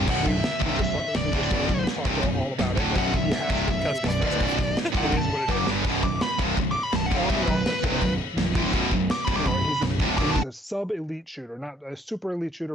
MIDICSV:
0, 0, Header, 1, 5, 480
1, 0, Start_track
1, 0, Tempo, 361228
1, 98, Time_signature, 4, 2, 24, 8
1, 13875, End_track
2, 0, Start_track
2, 0, Title_t, "Lead electric guitar"
2, 0, Program_c, 0, 29
2, 133, Note_on_c, 0, 78, 99
2, 365, Note_off_c, 0, 78, 0
2, 365, Note_on_c, 0, 76, 84
2, 1050, Note_off_c, 0, 76, 0
2, 1081, Note_on_c, 0, 76, 96
2, 1535, Note_off_c, 0, 76, 0
2, 1544, Note_on_c, 0, 74, 100
2, 2471, Note_off_c, 0, 74, 0
2, 3958, Note_on_c, 0, 78, 97
2, 4180, Note_off_c, 0, 78, 0
2, 4196, Note_on_c, 0, 76, 90
2, 4885, Note_off_c, 0, 76, 0
2, 4925, Note_on_c, 0, 76, 98
2, 5376, Note_off_c, 0, 76, 0
2, 5429, Note_on_c, 0, 74, 105
2, 6335, Note_off_c, 0, 74, 0
2, 6606, Note_on_c, 0, 78, 103
2, 6870, Note_off_c, 0, 78, 0
2, 6870, Note_on_c, 0, 81, 108
2, 7310, Note_off_c, 0, 81, 0
2, 7324, Note_on_c, 0, 86, 83
2, 7544, Note_off_c, 0, 86, 0
2, 8019, Note_on_c, 0, 86, 89
2, 8251, Note_off_c, 0, 86, 0
2, 8270, Note_on_c, 0, 83, 106
2, 8497, Note_off_c, 0, 83, 0
2, 8917, Note_on_c, 0, 86, 99
2, 9078, Note_off_c, 0, 86, 0
2, 9078, Note_on_c, 0, 83, 96
2, 9223, Note_off_c, 0, 83, 0
2, 9243, Note_on_c, 0, 81, 98
2, 9381, Note_off_c, 0, 81, 0
2, 9381, Note_on_c, 0, 78, 100
2, 9518, Note_off_c, 0, 78, 0
2, 9518, Note_on_c, 0, 77, 102
2, 9698, Note_off_c, 0, 77, 0
2, 9698, Note_on_c, 0, 76, 102
2, 9853, Note_off_c, 0, 76, 0
2, 9871, Note_on_c, 0, 71, 108
2, 10797, Note_off_c, 0, 71, 0
2, 12104, Note_on_c, 0, 86, 97
2, 12285, Note_off_c, 0, 86, 0
2, 12285, Note_on_c, 0, 83, 106
2, 12434, Note_off_c, 0, 83, 0
2, 12434, Note_on_c, 0, 86, 94
2, 12580, Note_off_c, 0, 86, 0
2, 12585, Note_on_c, 0, 83, 119
2, 13048, Note_off_c, 0, 83, 0
2, 13525, Note_on_c, 0, 86, 113
2, 13687, Note_off_c, 0, 86, 0
2, 13695, Note_on_c, 0, 81, 100
2, 13844, Note_off_c, 0, 81, 0
2, 13875, End_track
3, 0, Start_track
3, 0, Title_t, "Distorted electric guitar"
3, 0, Program_c, 1, 30
3, 76, Note_on_c, 1, 35, 93
3, 88, Note_on_c, 1, 42, 95
3, 90, Note_on_c, 1, 47, 103
3, 307, Note_off_c, 1, 42, 0
3, 319, Note_off_c, 1, 35, 0
3, 323, Note_on_c, 1, 42, 73
3, 327, Note_off_c, 1, 47, 0
3, 333, Note_on_c, 1, 35, 61
3, 522, Note_off_c, 1, 42, 0
3, 527, Note_off_c, 1, 35, 0
3, 790, Note_on_c, 1, 36, 86
3, 806, Note_on_c, 1, 43, 99
3, 807, Note_on_c, 1, 48, 107
3, 1023, Note_off_c, 1, 36, 0
3, 1028, Note_on_c, 1, 35, 68
3, 1031, Note_off_c, 1, 43, 0
3, 1036, Note_on_c, 1, 42, 69
3, 1045, Note_off_c, 1, 48, 0
3, 1234, Note_off_c, 1, 35, 0
3, 1239, Note_off_c, 1, 42, 0
3, 1527, Note_on_c, 1, 35, 67
3, 1533, Note_on_c, 1, 42, 69
3, 1724, Note_off_c, 1, 35, 0
3, 1727, Note_off_c, 1, 42, 0
3, 1783, Note_on_c, 1, 38, 98
3, 1787, Note_on_c, 1, 45, 89
3, 1791, Note_on_c, 1, 50, 93
3, 2012, Note_off_c, 1, 38, 0
3, 2015, Note_off_c, 1, 45, 0
3, 2017, Note_off_c, 1, 50, 0
3, 2033, Note_on_c, 1, 35, 99
3, 2033, Note_on_c, 1, 42, 94
3, 2042, Note_on_c, 1, 47, 103
3, 2246, Note_off_c, 1, 35, 0
3, 2253, Note_off_c, 1, 42, 0
3, 2262, Note_off_c, 1, 47, 0
3, 2262, Note_on_c, 1, 35, 66
3, 2269, Note_on_c, 1, 42, 72
3, 2451, Note_off_c, 1, 35, 0
3, 2455, Note_off_c, 1, 42, 0
3, 2744, Note_on_c, 1, 43, 101
3, 2747, Note_on_c, 1, 36, 96
3, 2755, Note_on_c, 1, 48, 101
3, 2960, Note_off_c, 1, 36, 0
3, 2965, Note_off_c, 1, 43, 0
3, 2965, Note_on_c, 1, 35, 63
3, 2970, Note_on_c, 1, 42, 72
3, 2978, Note_off_c, 1, 48, 0
3, 3163, Note_off_c, 1, 35, 0
3, 3165, Note_off_c, 1, 42, 0
3, 3456, Note_on_c, 1, 35, 70
3, 3463, Note_on_c, 1, 42, 80
3, 3648, Note_off_c, 1, 35, 0
3, 3652, Note_off_c, 1, 42, 0
3, 3701, Note_on_c, 1, 38, 91
3, 3706, Note_on_c, 1, 45, 100
3, 3713, Note_on_c, 1, 50, 97
3, 3928, Note_off_c, 1, 38, 0
3, 3933, Note_on_c, 1, 35, 89
3, 3934, Note_off_c, 1, 45, 0
3, 3937, Note_off_c, 1, 50, 0
3, 3940, Note_on_c, 1, 42, 111
3, 3944, Note_on_c, 1, 47, 112
3, 4160, Note_off_c, 1, 35, 0
3, 4160, Note_off_c, 1, 42, 0
3, 4173, Note_off_c, 1, 47, 0
3, 4176, Note_on_c, 1, 35, 69
3, 4176, Note_on_c, 1, 42, 80
3, 4368, Note_off_c, 1, 35, 0
3, 4368, Note_off_c, 1, 42, 0
3, 4660, Note_on_c, 1, 36, 93
3, 4666, Note_on_c, 1, 43, 110
3, 4670, Note_on_c, 1, 48, 103
3, 4891, Note_off_c, 1, 36, 0
3, 4894, Note_off_c, 1, 43, 0
3, 4896, Note_off_c, 1, 48, 0
3, 4909, Note_on_c, 1, 35, 72
3, 4911, Note_on_c, 1, 42, 80
3, 5095, Note_off_c, 1, 35, 0
3, 5096, Note_off_c, 1, 42, 0
3, 5389, Note_on_c, 1, 35, 65
3, 5393, Note_on_c, 1, 42, 65
3, 5574, Note_off_c, 1, 35, 0
3, 5577, Note_off_c, 1, 42, 0
3, 5619, Note_on_c, 1, 38, 96
3, 5620, Note_on_c, 1, 45, 101
3, 5627, Note_on_c, 1, 50, 100
3, 5850, Note_off_c, 1, 38, 0
3, 5851, Note_off_c, 1, 45, 0
3, 5854, Note_off_c, 1, 50, 0
3, 5865, Note_on_c, 1, 35, 103
3, 5867, Note_on_c, 1, 42, 89
3, 5879, Note_on_c, 1, 47, 102
3, 6078, Note_off_c, 1, 35, 0
3, 6085, Note_off_c, 1, 42, 0
3, 6093, Note_on_c, 1, 35, 64
3, 6100, Note_off_c, 1, 47, 0
3, 6101, Note_on_c, 1, 42, 74
3, 6287, Note_off_c, 1, 35, 0
3, 6290, Note_off_c, 1, 42, 0
3, 6572, Note_on_c, 1, 36, 93
3, 6577, Note_on_c, 1, 48, 105
3, 6584, Note_on_c, 1, 43, 99
3, 6793, Note_off_c, 1, 36, 0
3, 6799, Note_on_c, 1, 35, 63
3, 6810, Note_off_c, 1, 48, 0
3, 6811, Note_off_c, 1, 43, 0
3, 6816, Note_on_c, 1, 42, 81
3, 7000, Note_off_c, 1, 35, 0
3, 7008, Note_off_c, 1, 42, 0
3, 7305, Note_on_c, 1, 42, 91
3, 7310, Note_on_c, 1, 49, 100
3, 7320, Note_on_c, 1, 54, 109
3, 7529, Note_off_c, 1, 42, 0
3, 7532, Note_off_c, 1, 49, 0
3, 7534, Note_on_c, 1, 43, 83
3, 7536, Note_off_c, 1, 54, 0
3, 7537, Note_on_c, 1, 50, 103
3, 7542, Note_on_c, 1, 55, 101
3, 7760, Note_off_c, 1, 43, 0
3, 7765, Note_on_c, 1, 35, 101
3, 7770, Note_off_c, 1, 50, 0
3, 7772, Note_off_c, 1, 55, 0
3, 7784, Note_on_c, 1, 42, 91
3, 7784, Note_on_c, 1, 47, 98
3, 8004, Note_off_c, 1, 35, 0
3, 8013, Note_off_c, 1, 42, 0
3, 8013, Note_off_c, 1, 47, 0
3, 8024, Note_on_c, 1, 35, 65
3, 8036, Note_on_c, 1, 42, 73
3, 8213, Note_off_c, 1, 35, 0
3, 8219, Note_off_c, 1, 42, 0
3, 8503, Note_on_c, 1, 36, 97
3, 8513, Note_on_c, 1, 43, 108
3, 8515, Note_on_c, 1, 48, 104
3, 8733, Note_off_c, 1, 36, 0
3, 8738, Note_off_c, 1, 43, 0
3, 8739, Note_off_c, 1, 48, 0
3, 8744, Note_on_c, 1, 35, 63
3, 8747, Note_on_c, 1, 42, 74
3, 8933, Note_off_c, 1, 35, 0
3, 8935, Note_off_c, 1, 42, 0
3, 9209, Note_on_c, 1, 35, 61
3, 9216, Note_on_c, 1, 42, 76
3, 9405, Note_off_c, 1, 35, 0
3, 9409, Note_off_c, 1, 42, 0
3, 9458, Note_on_c, 1, 38, 88
3, 9474, Note_on_c, 1, 45, 99
3, 9478, Note_on_c, 1, 50, 106
3, 9691, Note_off_c, 1, 38, 0
3, 9699, Note_off_c, 1, 45, 0
3, 9701, Note_off_c, 1, 50, 0
3, 9715, Note_on_c, 1, 35, 99
3, 9715, Note_on_c, 1, 42, 99
3, 9720, Note_on_c, 1, 47, 105
3, 9927, Note_off_c, 1, 35, 0
3, 9934, Note_off_c, 1, 42, 0
3, 9942, Note_off_c, 1, 47, 0
3, 9943, Note_on_c, 1, 35, 62
3, 9950, Note_on_c, 1, 42, 79
3, 10133, Note_off_c, 1, 35, 0
3, 10136, Note_off_c, 1, 42, 0
3, 10411, Note_on_c, 1, 36, 109
3, 10416, Note_on_c, 1, 48, 103
3, 10419, Note_on_c, 1, 43, 108
3, 10644, Note_off_c, 1, 36, 0
3, 10649, Note_on_c, 1, 35, 69
3, 10650, Note_off_c, 1, 48, 0
3, 10652, Note_off_c, 1, 43, 0
3, 10662, Note_on_c, 1, 42, 72
3, 10846, Note_off_c, 1, 35, 0
3, 10853, Note_off_c, 1, 42, 0
3, 11136, Note_on_c, 1, 42, 76
3, 11140, Note_on_c, 1, 35, 67
3, 11330, Note_off_c, 1, 42, 0
3, 11331, Note_off_c, 1, 35, 0
3, 11380, Note_on_c, 1, 38, 93
3, 11380, Note_on_c, 1, 45, 99
3, 11381, Note_on_c, 1, 50, 111
3, 11596, Note_off_c, 1, 38, 0
3, 11601, Note_on_c, 1, 35, 101
3, 11605, Note_off_c, 1, 45, 0
3, 11609, Note_off_c, 1, 50, 0
3, 11611, Note_on_c, 1, 42, 105
3, 11615, Note_on_c, 1, 47, 110
3, 11843, Note_off_c, 1, 35, 0
3, 11848, Note_off_c, 1, 42, 0
3, 11850, Note_off_c, 1, 47, 0
3, 11861, Note_on_c, 1, 35, 64
3, 11862, Note_on_c, 1, 42, 75
3, 12052, Note_off_c, 1, 35, 0
3, 12053, Note_off_c, 1, 42, 0
3, 12321, Note_on_c, 1, 36, 102
3, 12338, Note_on_c, 1, 48, 116
3, 12343, Note_on_c, 1, 43, 109
3, 12564, Note_off_c, 1, 36, 0
3, 12572, Note_off_c, 1, 48, 0
3, 12574, Note_off_c, 1, 43, 0
3, 12599, Note_on_c, 1, 35, 72
3, 12602, Note_on_c, 1, 42, 76
3, 12781, Note_off_c, 1, 35, 0
3, 12783, Note_off_c, 1, 42, 0
3, 13059, Note_on_c, 1, 35, 66
3, 13076, Note_on_c, 1, 42, 75
3, 13252, Note_off_c, 1, 35, 0
3, 13260, Note_off_c, 1, 42, 0
3, 13310, Note_on_c, 1, 38, 85
3, 13315, Note_on_c, 1, 45, 90
3, 13327, Note_on_c, 1, 50, 114
3, 13538, Note_off_c, 1, 38, 0
3, 13540, Note_off_c, 1, 45, 0
3, 13547, Note_off_c, 1, 50, 0
3, 13552, Note_on_c, 1, 35, 99
3, 13554, Note_on_c, 1, 47, 114
3, 13556, Note_on_c, 1, 42, 110
3, 13771, Note_off_c, 1, 35, 0
3, 13773, Note_off_c, 1, 42, 0
3, 13780, Note_off_c, 1, 47, 0
3, 13787, Note_on_c, 1, 35, 74
3, 13789, Note_on_c, 1, 42, 70
3, 13875, Note_off_c, 1, 35, 0
3, 13875, Note_off_c, 1, 42, 0
3, 13875, End_track
4, 0, Start_track
4, 0, Title_t, "Picked electric bass"
4, 0, Program_c, 2, 34
4, 101, Note_on_c, 2, 23, 91
4, 322, Note_off_c, 2, 23, 0
4, 337, Note_on_c, 2, 23, 76
4, 561, Note_off_c, 2, 23, 0
4, 815, Note_on_c, 2, 24, 98
4, 1039, Note_off_c, 2, 24, 0
4, 1052, Note_on_c, 2, 23, 75
4, 1278, Note_off_c, 2, 23, 0
4, 1524, Note_on_c, 2, 23, 76
4, 1753, Note_off_c, 2, 23, 0
4, 1773, Note_on_c, 2, 26, 93
4, 1998, Note_off_c, 2, 26, 0
4, 2005, Note_on_c, 2, 23, 95
4, 2233, Note_off_c, 2, 23, 0
4, 2245, Note_on_c, 2, 23, 79
4, 2473, Note_off_c, 2, 23, 0
4, 2725, Note_on_c, 2, 24, 93
4, 2954, Note_off_c, 2, 24, 0
4, 2965, Note_on_c, 2, 23, 80
4, 3193, Note_off_c, 2, 23, 0
4, 3463, Note_on_c, 2, 23, 80
4, 3673, Note_off_c, 2, 23, 0
4, 3681, Note_on_c, 2, 26, 95
4, 3911, Note_off_c, 2, 26, 0
4, 3931, Note_on_c, 2, 23, 93
4, 4157, Note_off_c, 2, 23, 0
4, 4168, Note_on_c, 2, 23, 81
4, 4395, Note_off_c, 2, 23, 0
4, 4655, Note_on_c, 2, 24, 99
4, 4874, Note_off_c, 2, 24, 0
4, 4882, Note_on_c, 2, 23, 80
4, 5112, Note_off_c, 2, 23, 0
4, 5370, Note_on_c, 2, 23, 82
4, 5596, Note_off_c, 2, 23, 0
4, 5611, Note_on_c, 2, 26, 97
4, 5837, Note_off_c, 2, 26, 0
4, 5854, Note_on_c, 2, 23, 96
4, 6078, Note_off_c, 2, 23, 0
4, 6089, Note_on_c, 2, 23, 85
4, 6316, Note_off_c, 2, 23, 0
4, 6567, Note_on_c, 2, 24, 98
4, 6795, Note_off_c, 2, 24, 0
4, 6811, Note_on_c, 2, 23, 82
4, 7037, Note_off_c, 2, 23, 0
4, 7296, Note_on_c, 2, 30, 93
4, 7520, Note_off_c, 2, 30, 0
4, 7531, Note_on_c, 2, 31, 89
4, 7757, Note_off_c, 2, 31, 0
4, 7768, Note_on_c, 2, 23, 98
4, 7996, Note_off_c, 2, 23, 0
4, 8010, Note_on_c, 2, 23, 81
4, 8236, Note_off_c, 2, 23, 0
4, 8499, Note_on_c, 2, 24, 97
4, 8715, Note_off_c, 2, 24, 0
4, 8723, Note_on_c, 2, 23, 84
4, 8953, Note_off_c, 2, 23, 0
4, 9210, Note_on_c, 2, 23, 88
4, 9437, Note_off_c, 2, 23, 0
4, 9455, Note_on_c, 2, 26, 96
4, 9680, Note_off_c, 2, 26, 0
4, 9687, Note_on_c, 2, 23, 95
4, 9916, Note_off_c, 2, 23, 0
4, 9937, Note_on_c, 2, 23, 83
4, 10161, Note_off_c, 2, 23, 0
4, 10416, Note_on_c, 2, 24, 101
4, 10641, Note_off_c, 2, 24, 0
4, 10656, Note_on_c, 2, 23, 81
4, 10881, Note_off_c, 2, 23, 0
4, 11114, Note_on_c, 2, 23, 84
4, 11349, Note_off_c, 2, 23, 0
4, 11360, Note_on_c, 2, 26, 96
4, 11592, Note_off_c, 2, 26, 0
4, 11610, Note_on_c, 2, 23, 98
4, 11838, Note_off_c, 2, 23, 0
4, 11851, Note_on_c, 2, 23, 82
4, 12078, Note_off_c, 2, 23, 0
4, 12326, Note_on_c, 2, 24, 100
4, 12556, Note_off_c, 2, 24, 0
4, 12572, Note_on_c, 2, 23, 80
4, 12799, Note_off_c, 2, 23, 0
4, 13046, Note_on_c, 2, 23, 82
4, 13276, Note_off_c, 2, 23, 0
4, 13283, Note_on_c, 2, 26, 103
4, 13514, Note_off_c, 2, 26, 0
4, 13526, Note_on_c, 2, 23, 97
4, 13756, Note_off_c, 2, 23, 0
4, 13765, Note_on_c, 2, 23, 79
4, 13875, Note_off_c, 2, 23, 0
4, 13875, End_track
5, 0, Start_track
5, 0, Title_t, "Drums"
5, 103, Note_on_c, 9, 36, 106
5, 111, Note_on_c, 9, 49, 114
5, 111, Note_on_c, 9, 57, 61
5, 236, Note_off_c, 9, 36, 0
5, 244, Note_off_c, 9, 49, 0
5, 244, Note_off_c, 9, 57, 0
5, 344, Note_on_c, 9, 36, 97
5, 477, Note_off_c, 9, 36, 0
5, 580, Note_on_c, 9, 57, 61
5, 584, Note_on_c, 9, 38, 105
5, 713, Note_off_c, 9, 57, 0
5, 717, Note_off_c, 9, 38, 0
5, 819, Note_on_c, 9, 36, 102
5, 951, Note_off_c, 9, 36, 0
5, 1050, Note_on_c, 9, 57, 64
5, 1053, Note_on_c, 9, 36, 91
5, 1183, Note_off_c, 9, 57, 0
5, 1186, Note_off_c, 9, 36, 0
5, 1521, Note_on_c, 9, 57, 65
5, 1525, Note_on_c, 9, 38, 111
5, 1654, Note_off_c, 9, 57, 0
5, 1658, Note_off_c, 9, 38, 0
5, 1769, Note_on_c, 9, 36, 104
5, 1902, Note_off_c, 9, 36, 0
5, 1999, Note_on_c, 9, 57, 68
5, 2009, Note_on_c, 9, 36, 111
5, 2132, Note_off_c, 9, 57, 0
5, 2142, Note_off_c, 9, 36, 0
5, 2247, Note_on_c, 9, 36, 98
5, 2380, Note_off_c, 9, 36, 0
5, 2485, Note_on_c, 9, 57, 67
5, 2489, Note_on_c, 9, 38, 107
5, 2618, Note_off_c, 9, 57, 0
5, 2622, Note_off_c, 9, 38, 0
5, 2727, Note_on_c, 9, 36, 106
5, 2860, Note_off_c, 9, 36, 0
5, 2960, Note_on_c, 9, 57, 63
5, 2967, Note_on_c, 9, 36, 94
5, 3093, Note_off_c, 9, 57, 0
5, 3100, Note_off_c, 9, 36, 0
5, 3440, Note_on_c, 9, 57, 63
5, 3444, Note_on_c, 9, 38, 114
5, 3573, Note_off_c, 9, 57, 0
5, 3577, Note_off_c, 9, 38, 0
5, 3687, Note_on_c, 9, 36, 109
5, 3820, Note_off_c, 9, 36, 0
5, 3928, Note_on_c, 9, 36, 108
5, 3932, Note_on_c, 9, 57, 61
5, 4061, Note_off_c, 9, 36, 0
5, 4065, Note_off_c, 9, 57, 0
5, 4170, Note_on_c, 9, 36, 95
5, 4303, Note_off_c, 9, 36, 0
5, 4403, Note_on_c, 9, 57, 57
5, 4407, Note_on_c, 9, 38, 114
5, 4536, Note_off_c, 9, 57, 0
5, 4540, Note_off_c, 9, 38, 0
5, 4650, Note_on_c, 9, 36, 101
5, 4782, Note_off_c, 9, 36, 0
5, 4886, Note_on_c, 9, 57, 61
5, 4889, Note_on_c, 9, 36, 93
5, 5019, Note_off_c, 9, 57, 0
5, 5022, Note_off_c, 9, 36, 0
5, 5365, Note_on_c, 9, 57, 62
5, 5369, Note_on_c, 9, 38, 116
5, 5498, Note_off_c, 9, 57, 0
5, 5502, Note_off_c, 9, 38, 0
5, 5613, Note_on_c, 9, 36, 107
5, 5745, Note_off_c, 9, 36, 0
5, 5853, Note_on_c, 9, 36, 108
5, 5854, Note_on_c, 9, 57, 68
5, 5986, Note_off_c, 9, 36, 0
5, 5987, Note_off_c, 9, 57, 0
5, 6093, Note_on_c, 9, 36, 99
5, 6226, Note_off_c, 9, 36, 0
5, 6335, Note_on_c, 9, 57, 63
5, 6339, Note_on_c, 9, 38, 106
5, 6468, Note_off_c, 9, 57, 0
5, 6472, Note_off_c, 9, 38, 0
5, 6571, Note_on_c, 9, 36, 109
5, 6704, Note_off_c, 9, 36, 0
5, 6803, Note_on_c, 9, 57, 66
5, 6809, Note_on_c, 9, 36, 88
5, 6936, Note_off_c, 9, 57, 0
5, 6942, Note_off_c, 9, 36, 0
5, 7291, Note_on_c, 9, 36, 69
5, 7424, Note_off_c, 9, 36, 0
5, 7533, Note_on_c, 9, 38, 91
5, 7666, Note_off_c, 9, 38, 0
5, 7769, Note_on_c, 9, 36, 102
5, 7774, Note_on_c, 9, 57, 63
5, 7902, Note_off_c, 9, 36, 0
5, 7907, Note_off_c, 9, 57, 0
5, 8011, Note_on_c, 9, 36, 96
5, 8144, Note_off_c, 9, 36, 0
5, 8251, Note_on_c, 9, 57, 59
5, 8255, Note_on_c, 9, 38, 114
5, 8384, Note_off_c, 9, 57, 0
5, 8388, Note_off_c, 9, 38, 0
5, 8494, Note_on_c, 9, 36, 108
5, 8627, Note_off_c, 9, 36, 0
5, 8734, Note_on_c, 9, 36, 95
5, 8739, Note_on_c, 9, 57, 61
5, 8866, Note_off_c, 9, 36, 0
5, 8872, Note_off_c, 9, 57, 0
5, 9203, Note_on_c, 9, 57, 65
5, 9207, Note_on_c, 9, 38, 118
5, 9335, Note_off_c, 9, 57, 0
5, 9339, Note_off_c, 9, 38, 0
5, 9455, Note_on_c, 9, 36, 109
5, 9587, Note_off_c, 9, 36, 0
5, 9697, Note_on_c, 9, 36, 113
5, 9697, Note_on_c, 9, 57, 67
5, 9830, Note_off_c, 9, 36, 0
5, 9830, Note_off_c, 9, 57, 0
5, 9934, Note_on_c, 9, 36, 99
5, 10067, Note_off_c, 9, 36, 0
5, 10176, Note_on_c, 9, 57, 65
5, 10180, Note_on_c, 9, 38, 115
5, 10308, Note_off_c, 9, 57, 0
5, 10312, Note_off_c, 9, 38, 0
5, 10416, Note_on_c, 9, 36, 115
5, 10549, Note_off_c, 9, 36, 0
5, 10653, Note_on_c, 9, 36, 88
5, 10658, Note_on_c, 9, 57, 71
5, 10786, Note_off_c, 9, 36, 0
5, 10791, Note_off_c, 9, 57, 0
5, 11130, Note_on_c, 9, 57, 70
5, 11133, Note_on_c, 9, 38, 118
5, 11262, Note_off_c, 9, 57, 0
5, 11266, Note_off_c, 9, 38, 0
5, 11366, Note_on_c, 9, 36, 108
5, 11499, Note_off_c, 9, 36, 0
5, 11605, Note_on_c, 9, 36, 112
5, 11605, Note_on_c, 9, 57, 65
5, 11738, Note_off_c, 9, 36, 0
5, 11738, Note_off_c, 9, 57, 0
5, 11846, Note_on_c, 9, 36, 98
5, 11978, Note_off_c, 9, 36, 0
5, 12088, Note_on_c, 9, 57, 62
5, 12092, Note_on_c, 9, 38, 117
5, 12221, Note_off_c, 9, 57, 0
5, 12225, Note_off_c, 9, 38, 0
5, 12326, Note_on_c, 9, 36, 108
5, 12459, Note_off_c, 9, 36, 0
5, 12567, Note_on_c, 9, 36, 95
5, 12572, Note_on_c, 9, 57, 62
5, 12700, Note_off_c, 9, 36, 0
5, 12705, Note_off_c, 9, 57, 0
5, 13053, Note_on_c, 9, 57, 65
5, 13057, Note_on_c, 9, 38, 117
5, 13186, Note_off_c, 9, 57, 0
5, 13190, Note_off_c, 9, 38, 0
5, 13288, Note_on_c, 9, 36, 108
5, 13421, Note_off_c, 9, 36, 0
5, 13526, Note_on_c, 9, 36, 108
5, 13532, Note_on_c, 9, 57, 65
5, 13659, Note_off_c, 9, 36, 0
5, 13665, Note_off_c, 9, 57, 0
5, 13764, Note_on_c, 9, 36, 101
5, 13875, Note_off_c, 9, 36, 0
5, 13875, End_track
0, 0, End_of_file